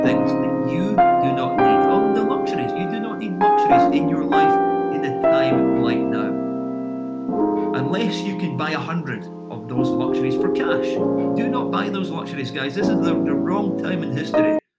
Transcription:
Already playing: D#4 D#5
0.04 C#2 C#3 F3 C4
0.98 F4 F5
1.55 D#3 G#3 C#4 G4 G5
3.41 G#4 G#5
3.69 G2 F3 A#3 C#4 F4 F5
4.32 G4 G5
5.24 E4 E5
5.51 C3 G3 A#3 E4
7.28 F2
7.32 F3 G#3
7.39 D#4
9.76 D#3 C4 F4
10.07 G4
10.38 G#4
10.68 C5
10.96 A#2 F3 G#3
11.01 C#4
12.81 A2 E3 F#3 G3 B3 C#4
14.34 D#4 D#5

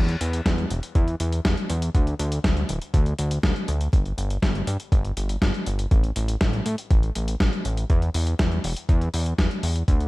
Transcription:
Already playing: E2
0.08 closed hi-hat
0.21 E2, closed hi-hat
0.33 closed hi-hat
0.46 E2, kick, snare, closed hi-hat
0.58 closed hi-hat
0.70 E1, closed hi-hat
0.83 closed hi-hat
0.95 E2, kick, closed hi-hat
1.08 closed hi-hat
1.20 E2, closed hi-hat
1.32 closed hi-hat
1.45 E2, kick, snare, closed hi-hat
1.57 closed hi-hat
1.70 E2, closed hi-hat
1.82 closed hi-hat
1.95 D2, kick, closed hi-hat
2.07 closed hi-hat
2.19 D2, closed hi-hat
2.32 closed hi-hat
2.44 D2, kick, snare, closed hi-hat
2.57 closed hi-hat
2.69 D1, closed hi-hat
2.82 closed hi-hat
2.94 D2, kick, closed hi-hat
3.06 closed hi-hat
3.19 D2, closed hi-hat
3.31 closed hi-hat
3.43 D2, kick, snare, closed hi-hat
3.56 closed hi-hat
3.68 D2, closed hi-hat
3.81 closed hi-hat
3.93 G1, kick, closed hi-hat
4.06 closed hi-hat
4.18 G1, closed hi-hat
4.30 closed hi-hat
4.42 G1, kick, snare, closed hi-hat
4.55 closed hi-hat
4.67 G2, closed hi-hat
4.80 closed hi-hat
4.92 G1, kick, closed hi-hat
5.05 closed hi-hat
5.17 G1, closed hi-hat
5.29 closed hi-hat
5.42 G1, kick, snare, closed hi-hat
5.54 closed hi-hat
5.66 G1, closed hi-hat
5.79 closed hi-hat
5.91 A1, kick, closed hi-hat
6.04 closed hi-hat
6.16 A1, closed hi-hat
6.28 closed hi-hat
6.41 A1, kick, snare, closed hi-hat
6.53 closed hi-hat
6.66 A2, closed hi-hat
6.78 closed hi-hat
6.91 A1, kick, closed hi-hat
7.03 closed hi-hat
7.15 A1, closed hi-hat
7.28 closed hi-hat
7.40 A1, kick, snare, closed hi-hat
7.53 closed hi-hat
7.65 A1, closed hi-hat
7.77 closed hi-hat
7.90 E2, kick, closed hi-hat
8.02 closed hi-hat
8.14 E2, open hi-hat
8.27 closed hi-hat
8.39 E2, kick, snare, closed hi-hat
8.52 closed hi-hat
8.64 E1, open hi-hat
8.76 closed hi-hat
8.89 E2, kick, closed hi-hat
9.01 closed hi-hat
9.14 E2, open hi-hat
9.26 closed hi-hat
9.38 E2, kick, snare, closed hi-hat
9.51 closed hi-hat
9.63 E2, open hi-hat
9.76 closed hi-hat
9.88 D2, kick, closed hi-hat
10.00 closed hi-hat

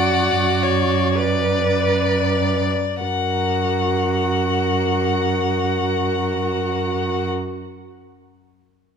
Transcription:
Already playing: F#2 F#4 D5 F#5
0.62 C#5
1.17 B4 D5
3.01 F#2 F#4 A#4 F#5

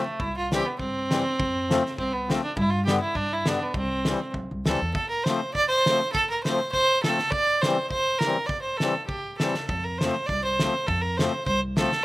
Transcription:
Already playing: A3
0.20 C2 E4, kick
0.37 F4
0.51 E3 G3 C4 G4, snare
0.66 B3
0.79 G2 C4, kick
1.11 E3 G3 C4, snare
1.40 F2, kick
1.69 F3 A3 C4, snare
1.86 snare
1.98 C2 C4, kick
2.13 B3
2.28 F3 A3 C4, snare
2.43 D4
2.57 G2 E4, kick
2.70 F4
2.85 D3 G3 B3 G4, snare
3.00 E4
3.15 G2 D4, kick
3.33 E4
3.46 D3 G3 B3 D4, snare
3.63 B3
3.74 C2 C4, kick
4.05 E3 G3 C4, snare
4.34 B1, kick
4.51 C2
4.66 D2 E3 G3 C4 A4, snare
4.82 E2
4.94 A4, kick
5.09 A#4
5.24 F3 A3 C5, snare
5.29 C4
5.54 D5, kick
5.68 C5
5.86 F3 A3 C4, snare
6.12 A4, kick
6.30 A#4
6.43 F3 C5, snare
6.47 A3 C4
6.72 C5, kick
7.03 F3 A4, snare
7.07 A3 C4
7.18 snare
7.31 D5, kick
7.62 E3 C5, snare
7.66 G3 C4
7.90 C5, kick
8.18 A#4, snare
8.25 E3 G3 C4
8.46 D5, kick
8.62 C5
8.77 E3 A4, snare
8.82 G3 C4
9.06 G4, kick
9.38 E3 A4, snare
9.42 G3 C4
9.54 snare
9.67 F2 A4, kick
9.84 A#4
9.98 C5, snare
10.03 F3 A3 C4
10.26 C2 D5, kick
10.44 C5
10.59 F3 A3 C4, snare
10.87 F2 A4, kick
11.01 A#4
11.17 F3 A3 C5, snare
11.21 C4
11.46 C2 C5, kick
11.77 F3 A3 C4 A4, snare
11.92 snare

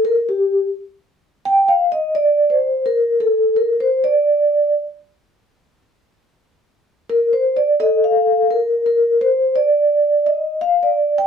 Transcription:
0.05 A#4
0.29 G4
1.45 G5
1.69 F5
1.92 D#5
2.15 D5
2.50 C5
2.86 A#4
3.20 A4
3.56 A#4
3.80 C5
4.04 D5
7.09 A#4
7.33 C5
7.57 D5
7.80 A4 D#5
8.04 F5
8.51 A#4
8.86 A#4
9.21 C5
9.56 D5
10.26 D#5
10.61 F5
10.83 D5
11.18 G5

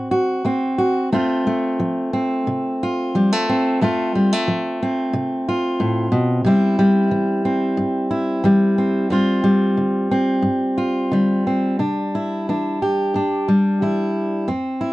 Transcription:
Already playing: A2 C4
0.11 F#4
0.45 A3 C4
0.78 F#4
1.12 F2 A3 C4 F4
1.47 A3
1.80 F3
2.13 C4
2.47 C3
2.83 F4
3.15 F3 G3
3.32 A3
3.49 C4
3.81 F2 A3 C4 F4
4.15 G3
4.33 A3
4.48 F3
4.83 C4
5.13 C3
5.49 F4
5.80 A2
6.12 B2
6.45 C3 G3 C4 E4
6.79 G3
7.11 E3
7.45 C4
7.77 G2
8.11 E4
8.44 E3 G3
8.78 C4
9.10 G2 G3 C4 F4
9.44 G3
9.77 D3
10.11 C4
10.42 G2
10.78 F4
11.11 D3 G3
11.47 C4
11.79 C3 D4
12.15 E4
12.49 E3 D4
12.82 G4
13.14 G2 D4
13.48 G3
13.82 E3 E4
14.48 F2 C4
14.81 E4

